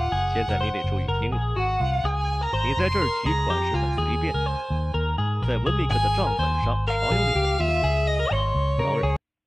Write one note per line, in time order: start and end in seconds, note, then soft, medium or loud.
0.00 0.12 F4 medium
0.00 1.32 F#5 medium
0.12 0.43 F#1 loud
0.12 0.49 G#4 loud
0.48 0.68 F1 medium
0.48 0.60 A#4 medium
0.61 1.06 C5 medium
0.84 1.04 F#1 medium
1.08 1.29 F#1 loud
1.08 1.32 A#4 medium
1.32 1.53 A#1 medium
1.32 1.57 G#4 medium
1.56 1.77 G#1 medium
1.56 1.81 F#4 medium
1.56 2.08 F#5 medium
1.80 2.01 C2 medium
1.80 2.05 F4 medium
2.04 2.45 C#2 loud
2.04 2.41 G#4 loud
2.04 2.44 G#5 medium
2.41 2.53 A#4 medium
2.41 2.80 A#5 medium
2.52 2.73 G#1 medium
2.52 2.99 C5 medium
2.77 3.08 F1 medium
2.77 3.28 C6 loud
3.02 3.25 A#4 medium
3.25 3.46 C#2 loud
3.25 3.50 G#4 medium
3.25 3.77 A#5 loud
3.49 3.70 F2 medium
3.49 3.74 G4 medium
3.73 3.94 C#2 medium
3.73 3.98 F4 medium
3.73 3.98 G#5 medium
3.98 4.28 D#2 loud
3.98 4.32 G#4 loud
3.98 4.91 G#5 medium
4.34 4.54 C#2 medium
4.34 4.46 A#4 medium
4.46 4.91 C5 medium
4.70 4.91 D#2 medium
4.94 5.15 D#2 medium
4.94 5.18 A#4 medium
5.18 5.39 G#2 medium
5.18 5.43 G#4 medium
5.42 5.63 A#1 medium
5.42 5.66 A#4 medium
5.67 5.87 C2 medium
5.67 5.90 G#4 medium
5.90 6.31 G#1 loud
5.90 6.25 G#4 loud
5.90 6.59 G#5 loud
6.27 6.39 A#4 medium
6.39 6.59 D#2 medium
6.39 6.84 C5 medium
6.62 7.03 G#1 medium
6.87 7.11 A#4 medium
6.87 7.61 F5 loud
7.10 7.31 A#1 loud
7.10 7.35 G#4 medium
7.35 7.55 C#2 medium
7.35 7.59 G4 medium
7.59 7.79 D#2 loud
7.59 7.83 F4 medium
7.59 8.09 E5 loud
7.83 8.24 C#2 loud
7.83 8.17 G#4 loud
8.07 8.33 D#5 loud
8.20 8.31 A#4 medium
8.31 8.51 G#1 medium
8.31 9.17 C#5 medium
8.31 8.77 C6 medium
8.54 8.80 C#2 loud
8.78 8.99 C#3 loud
8.78 9.03 A#4 medium
9.03 9.17 C#2 loud
9.03 9.17 G#4 medium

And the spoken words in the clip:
现在你得注意听了。你在这儿取款是很随便的，在温密克的账本上常有你的名字。当然，